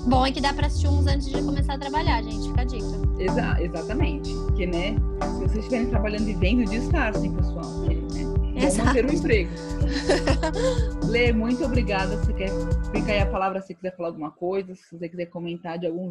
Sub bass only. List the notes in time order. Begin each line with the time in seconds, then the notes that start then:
0.01 E1
0.37 E1
0.74 E2
1.10 E1
1.47 E1
1.95 E1
2.31 E1
2.68 E1
3.04 E1
3.40 E1
3.89 E1
4.24 E1
4.61 E1
4.97 E1
5.34 E1
5.82 E1
6.18 E1
6.55 E1
6.91 E1
7.27 E1
7.76 E1
8.12 E1
8.48 E1
8.84 E1
9.21 E1
9.69 E1
10.05 E1
10.42 E1
10.78 E1
11.14 E1
11.63 E1
11.99 E1
12.35 E1
12.71 E1
13.08 E1